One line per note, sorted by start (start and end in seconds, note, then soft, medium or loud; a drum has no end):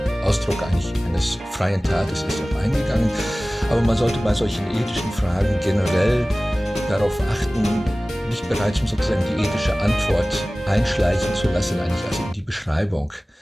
0.00 1.36 F3 medium
0.00 1.36 D4 medium
0.00 1.13 A#4 medium
0.00 1.36 A#4 medium
0.00 1.79 A#4 medium
0.00 1.80 D5 medium
0.00 1.80 F5 medium
0.00 1.13 A#5 loud
0.00 1.80 A#5 medium
0.04 0.43 A#1 loud
0.04 0.44 F3 medium
0.04 0.44 A#3 medium
0.04 0.44 D4 medium
0.04 0.44 F4 medium
0.04 0.52 D5 medium
0.04 kick loud
0.04 closed hi-hat medium
0.28 kick medium
0.28 closed hi-hat medium
0.28 muted conga soft
0.39 snare soft
0.50 0.69 G#1 loud
0.50 0.63 A#3 medium
0.50 0.63 D4 medium
0.50 0.63 F4 medium
0.50 0.63 A#4 medium
0.50 snare loud
0.50 closed hi-hat medium
0.50 high conga medium
0.73 0.91 A#1 medium
0.73 0.79 F3 medium
0.73 0.79 A#3 medium
0.73 0.79 D4 medium
0.73 0.80 F4 loud
0.73 kick loud
0.73 closed hi-hat medium
0.73 low conga medium
0.83 1.35 F3 medium
0.83 1.35 A#3 medium
0.83 1.35 D4 medium
0.83 1.36 F4 medium
0.95 1.14 A#2 medium
0.95 kick medium
0.95 closed hi-hat loud
0.95 muted conga soft
1.16 1.36 A#2 medium
1.16 1.61 G#4 medium
1.16 1.60 G#5 medium
1.16 kick medium
1.16 closed hi-hat medium
1.16 muted conga medium
1.29 snare soft
1.40 1.52 A#3 medium
1.40 1.52 D4 medium
1.40 1.53 F4 medium
1.40 1.53 A#4 medium
1.83 2.22 D#2 loud
1.83 1.97 D#3 medium
1.83 1.97 G3 medium
1.83 1.97 A#3 medium
1.83 2.02 C4 loud
1.83 2.72 D#4 medium
1.83 1.97 D#4 medium
1.83 1.97 G4 medium
1.83 2.03 G#4 loud
1.83 2.72 A#4 medium
1.83 2.71 A#4 medium
1.83 2.03 C5 loud
1.83 3.60 D#5 medium
1.83 2.71 G5 medium
1.83 2.72 G5 medium
1.83 2.72 A#5 medium
1.83 kick loud
1.83 crash medium
1.83 muted conga soft
1.88 2.11 G4 medium
2.07 2.58 D#3 medium
2.07 2.58 G3 medium
2.07 2.49 G3 medium
2.07 2.58 A#3 medium
2.07 2.49 D#4 medium
2.07 2.59 D#4 medium
2.07 2.59 G4 medium
2.07 2.49 A#4 medium
2.07 2.30 A#4 medium
2.07 closed hi-hat medium
2.07 muted conga medium
2.29 2.48 D2 loud
2.29 2.41 A#3 medium
2.29 2.41 D#4 medium
2.29 2.42 G4 medium
2.29 2.42 A#4 medium
2.29 2.72 A#4 loud
2.29 snare loud
2.29 closed hi-hat medium
2.29 high conga medium
2.51 2.70 D#2 medium
2.51 kick medium
2.51 closed hi-hat medium
2.51 low conga medium
2.73 2.92 G#1 loud
2.73 3.44 D#3 medium
2.73 3.15 D#3 loud
2.73 3.45 G#3 medium
2.73 3.15 C4 loud
2.73 3.45 C4 medium
2.73 3.60 D#4 medium
2.73 3.45 D#4 medium
2.73 2.79 G4 medium
2.73 3.15 G#4 loud
2.73 5.38 C5 medium
2.73 3.60 C5 medium
2.73 3.21 C5 loud
2.73 3.60 G#5 loud
2.73 4.28 G#5 medium
2.73 4.27 C6 medium
2.73 kick medium
2.73 closed hi-hat loud
2.73 muted conga medium
2.79 3.48 G#4 medium
2.95 3.14 G#2 loud
2.95 kick medium
2.95 closed hi-hat medium
2.95 muted conga soft
2.95 low conga medium
3.07 snare soft
3.18 3.27 G#1 loud
3.18 3.30 G#3 medium
3.18 3.30 C4 medium
3.18 3.31 D#4 medium
3.18 3.31 G#4 medium
3.18 3.43 A#4 loud
3.18 snare loud
3.18 closed hi-hat medium
3.18 high conga medium
3.29 high conga medium
3.40 3.49 F1 medium
3.40 3.88 G#4 loud
3.40 open hi-hat medium
3.51 3.60 G1 medium
3.61 4.26 F1 medium
3.61 3.75 F3 medium
3.61 3.75 G#3 medium
3.61 3.80 A#3 loud
3.61 3.75 C4 medium
3.61 4.28 F4 medium
3.61 3.75 F4 medium
3.61 3.80 G4 loud
3.61 3.76 G#4 medium
3.61 3.80 A#4 loud
3.61 4.27 C5 medium
3.61 5.40 F5 medium
3.61 4.28 G#5 medium
3.61 kick loud
3.61 closed hi-hat medium
3.61 muted conga soft
3.83 4.28 F3 medium
3.83 4.27 F3 medium
3.83 4.29 G#3 medium
3.83 4.28 C4 medium
3.83 4.27 C4 medium
3.83 4.28 F4 medium
3.83 4.52 F4 medium
3.83 4.29 G#4 medium
3.83 4.27 G#4 loud
3.83 kick loud
3.83 closed hi-hat medium
3.83 muted conga soft
3.96 snare soft
4.07 4.19 G#3 medium
4.07 4.19 C4 medium
4.07 4.20 F4 medium
4.07 4.20 G#4 medium
4.07 snare loud
4.07 closed hi-hat medium
4.07 high conga medium
4.29 4.53 A#1 loud
4.29 5.00 F3 medium
4.29 5.01 A#3 medium
4.29 5.01 C4 medium
4.29 5.01 D4 medium
4.29 5.39 D4 medium
4.29 5.01 F4 medium
4.29 5.39 C5 medium
4.29 5.40 D5 medium
4.29 5.39 F5 medium
4.29 6.28 A#5 medium
4.29 kick loud
4.29 closed hi-hat medium
4.29 low conga medium
4.51 4.70 F2 medium
4.51 4.70 G3 medium
4.51 4.70 D#4 medium
4.51 4.70 G4 loud
4.51 closed hi-hat loud
4.51 muted conga medium
4.73 4.92 A#2 loud
4.73 4.92 D3 loud
4.73 4.92 C4 loud
4.73 4.92 F4 loud
4.73 closed hi-hat medium
4.73 muted conga medium
4.85 snare soft
4.95 5.05 A#1 loud
4.95 5.08 F3 medium
4.95 5.09 C4 medium
4.95 5.09 D4 medium
4.95 5.09 A#4 loud
4.95 snare loud
4.95 closed hi-hat loud
4.95 high conga medium
5.07 high conga medium
5.18 5.28 C2 medium
5.18 kick loud
5.18 open hi-hat medium
5.29 5.39 D2 medium
5.40 5.78 D#2 loud
5.40 5.53 D#3 medium
5.40 5.54 G3 medium
5.40 5.54 A#3 medium
5.40 6.29 D#4 medium
5.40 5.54 D#4 medium
5.40 6.29 D#4 medium
5.40 5.54 G4 medium
5.40 6.29 A#4 medium
5.40 5.84 C5 loud
5.40 6.29 G5 medium
5.40 6.28 G5 loud
5.40 kick loud
5.40 closed hi-hat medium
5.40 muted conga soft
5.63 6.15 D#3 medium
5.63 6.15 G3 medium
5.63 6.15 A#3 medium
5.63 6.15 D#4 medium
5.63 6.15 G4 medium
5.63 closed hi-hat medium
5.63 muted conga soft
5.85 6.04 D2 loud
5.85 5.98 A#3 medium
5.85 5.98 D#4 medium
5.85 5.99 G4 medium
5.85 5.99 A#4 medium
5.85 6.35 D5 loud
5.85 snare loud
5.85 closed hi-hat medium
5.85 high conga medium
6.08 6.26 D#2 medium
6.08 kick medium
6.08 closed hi-hat medium
6.08 low conga medium
6.29 6.49 G#1 loud
6.29 7.02 D#3 medium
6.29 7.02 G#3 medium
6.29 6.36 A#3 medium
6.29 7.18 D#4 medium
6.29 7.02 D#4 medium
6.29 7.02 G#4 medium
6.29 7.18 C5 medium
6.29 7.18 D#5 medium
6.29 7.18 G#5 loud
6.29 7.18 C6 medium
6.29 kick loud
6.29 closed hi-hat loud
6.29 muted conga medium
6.33 7.05 C4 medium
6.33 6.54 D#5 loud
6.52 6.71 G#2 loud
6.52 6.96 C5 loud
6.52 kick medium
6.52 closed hi-hat medium
6.52 muted conga soft
6.52 low conga medium
6.64 snare soft
6.75 6.85 G#1 loud
6.75 6.87 G#3 medium
6.75 6.87 C4 medium
6.75 6.88 D#4 medium
6.75 6.88 G#4 medium
6.75 snare loud
6.75 closed hi-hat loud
6.75 high conga medium
6.87 high conga medium
6.97 7.07 F1 medium
6.97 7.19 G#4 loud
6.97 closed hi-hat medium
7.10 7.18 G1 loud
7.19 7.57 F1 loud
7.19 7.32 F3 medium
7.19 7.33 G#3 medium
7.19 7.33 C4 medium
7.19 7.85 F4 medium
7.19 7.33 F4 medium
7.19 7.62 G4 medium
7.19 7.33 G#4 medium
7.19 8.97 C5 medium
7.19 8.97 F5 medium
7.19 7.86 F5 medium
7.19 7.86 C6 medium
7.19 7.85 C6 medium
7.19 kick medium
7.19 closed hi-hat medium
7.19 muted conga soft
7.41 7.86 F3 medium
7.41 7.86 G#3 medium
7.41 7.85 C4 medium
7.41 7.86 F4 medium
7.41 7.87 G#4 medium
7.41 kick loud
7.41 closed hi-hat medium
7.41 muted conga soft
7.53 snare soft
7.64 7.83 F1 loud
7.64 7.77 G#3 medium
7.64 7.77 C4 medium
7.64 8.06 F4 medium
7.64 7.77 F4 medium
7.64 7.77 G#4 medium
7.64 snare loud
7.64 closed hi-hat medium
7.64 high conga medium
7.86 8.05 A#1 loud
7.86 8.58 A#3 medium
7.86 8.58 C4 medium
7.86 8.58 D4 medium
7.86 8.96 F4 medium
7.86 8.59 F4 medium
7.86 7.92 A4 medium
7.86 8.97 D5 medium
7.86 9.86 A#5 medium
7.86 8.96 A#5 medium
7.86 kick loud
7.86 closed hi-hat medium
7.86 low conga medium
7.93 8.61 A#4 medium
8.09 8.28 F1 medium
8.09 8.72 A#4 medium
8.09 closed hi-hat loud
8.09 muted conga medium
8.31 muted fingered electric bass stroke medium
8.31 closed hi-hat medium
8.31 muted conga soft
8.42 8.52 F2 medium
8.42 snare soft
8.54 8.63 F1 medium
8.54 8.66 F3 medium
8.54 8.66 C4 medium
8.54 8.67 D4 loud
8.54 8.67 A#4 medium
8.54 snare loud
8.54 closed hi-hat medium
8.54 high conga medium
8.64 high conga medium
8.75 8.94 D2 medium
8.75 kick loud
8.75 closed hi-hat medium
8.97 9.36 D#2 loud
8.97 9.11 G3 medium
8.97 9.11 A#3 medium
8.97 9.16 C4 loud
8.97 9.86 D#4 medium
8.97 10.75 D#4 medium
8.97 9.11 D#4 medium
8.97 9.11 G4 medium
8.97 9.17 G#4 loud
8.97 9.86 A#4 medium
8.97 9.87 A#4 medium
8.97 9.12 A#4 medium
8.97 9.17 C5 loud
8.97 9.34 C5 loud
8.97 9.86 G5 medium
8.97 9.87 G5 medium
8.97 kick loud
8.97 closed hi-hat medium
8.97 muted conga soft
9.20 9.72 G3 medium
9.20 9.63 G3 medium
9.20 9.72 A#3 medium
9.20 9.72 D#4 medium
9.20 9.63 D#4 medium
9.20 9.72 G4 medium
9.20 9.73 A#4 medium
9.20 9.63 A#4 medium
9.20 closed hi-hat medium
9.20 muted conga medium
9.38 9.45 D#5 medium
9.42 9.61 D2 loud
9.42 9.55 A#3 medium
9.42 9.55 D#4 medium
9.42 9.56 G4 medium
9.42 9.56 A#4 medium
9.42 9.89 D5 loud
9.42 snare loud
9.42 closed hi-hat medium
9.42 high conga medium
9.65 9.84 D#2 loud
9.65 kick medium
9.65 closed hi-hat medium
9.65 low conga medium
9.87 10.06 G#1 medium
9.87 10.30 D#3 loud
9.87 10.59 G#3 medium
9.87 10.59 C4 medium
9.87 10.30 C4 loud
9.87 10.75 D#4 medium
9.87 10.60 D#4 medium
9.87 10.30 G#4 loud
9.87 10.60 G#4 medium
9.87 10.75 C5 medium
9.87 10.76 C5 medium
9.87 10.60 C5 medium
9.87 10.12 D#5 loud
9.87 10.75 G#5 loud
9.87 11.43 G#5 medium
9.87 10.75 C6 medium
9.87 kick loud
9.87 closed hi-hat loud
9.87 muted conga medium
10.10 10.29 G#2 medium
10.10 10.47 C5 loud
10.10 kick medium
10.10 closed hi-hat medium
10.10 muted conga medium
10.10 low conga medium
10.21 snare soft
10.32 10.42 G#1 loud
10.32 10.45 G#3 medium
10.32 10.45 C4 medium
10.32 10.45 D#4 medium
10.32 10.45 G#4 medium
10.32 snare loud
10.32 closed hi-hat medium
10.32 high conga medium
10.43 10.55 D5 medium
10.43 high conga medium
10.54 10.64 F1 medium
10.54 12.33 C5 loud
10.54 open hi-hat medium
10.66 10.76 G1 loud
10.76 11.15 F1 loud
10.76 10.90 G#3 medium
10.76 10.96 A#3 loud
10.76 10.90 C4 medium
10.76 11.42 F4 medium
10.76 10.90 F4 medium
10.76 10.95 G4 loud
10.76 10.90 G#4 medium
10.76 10.96 A#4 loud
10.76 11.43 C5 medium
10.76 12.33 C5 medium
10.76 10.90 C5 medium
10.76 11.44 F5 medium
10.76 11.43 G#5 medium
10.76 11.43 C6 medium
10.76 kick loud
10.76 closed hi-hat medium
10.76 muted conga soft
10.99 11.42 F3 medium
10.99 11.44 G#3 medium
10.99 11.42 C4 medium
10.99 11.44 C4 medium
10.99 11.45 F4 medium
10.99 11.42 G#4 medium
10.99 11.45 G#4 medium
10.99 11.45 C5 medium
10.99 kick loud
10.99 closed hi-hat medium
10.99 muted conga soft
11.12 snare soft
11.22 11.41 F1 medium
11.22 11.34 G#3 medium
11.22 11.34 C4 medium
11.22 11.35 F4 medium
11.22 11.35 G#4 medium
11.22 snare loud
11.22 closed hi-hat medium
11.22 high conga medium
11.44 11.63 A#1 loud
11.44 12.16 A#3 loud
11.44 12.17 C4 medium
11.44 11.50 C#4 medium
11.44 12.33 F4 medium
11.44 12.17 F4 loud
11.44 12.17 A#4 loud
11.44 12.33 D5 medium
11.44 12.33 F5 medium
11.44 12.33 A#5 medium
11.44 12.33 C6 medium
11.44 kick loud
11.44 crash medium
11.44 low conga medium
11.51 12.19 D4 medium
11.66 11.85 F2 medium
11.66 11.85 D3 medium
11.66 11.85 C4 medium
11.66 11.84 F4 loud
11.66 closed hi-hat loud
11.66 muted conga medium
11.89 12.08 A#2 loud
11.89 12.07 D3 loud
11.89 12.07 C4 loud
11.89 12.07 F4 loud
11.89 closed hi-hat medium
11.89 muted conga medium
12.00 snare soft
12.11 12.21 A#1 loud
12.11 12.24 F3 medium
12.11 12.24 C4 medium
12.11 12.24 D4 medium
12.11 12.24 A#4 loud
12.11 snare loud
12.11 closed hi-hat medium
12.11 high conga medium
12.22 high conga medium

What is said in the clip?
Ausdruck eigentlich eines freien Tates ist auch eingegangen. Aber man sollte bei solchen ethischen Fragen generell darauf achten, nicht bereits, um sozusagen die ethische Antwort einschleichen zu lassen, eigentlich also in die Beschreibung